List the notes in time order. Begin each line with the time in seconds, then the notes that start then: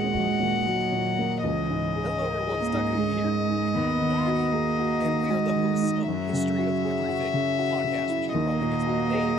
Already playing: D#2 A#2 G#3 C#4 F#4 G#4 D#5 F#5
0.14 F#4
0.40 A#2
0.66 F#3 F#4
0.92 A#2
1.18 A#3
1.42 C#2 E3 G#4 D#5
1.70 G#2
1.96 G#4
2.21 A#4
2.47 G#4
2.59 A#3
2.73 G#2
2.97 G#3 G#4
3.24 G#2
3.50 D#4
3.74 D#2 B3 D#4 F#4 D#5
4.01 D#3
4.27 F#4
4.52 A#3 G#4
4.79 F#4
5.04 D#3
5.30 G#3 F#4
5.56 D#3
5.82 D#4
6.07 F#2 F#3 E4 C#5 E5
6.33 C#3
6.58 F#4
6.84 G#4
7.08 F#4
7.34 C#3
7.59 F#4
7.84 C#3
8.09 E4
8.34 D#2 A#3 F#4 D#5
8.60 A#2
8.87 F#4
9.13 G#4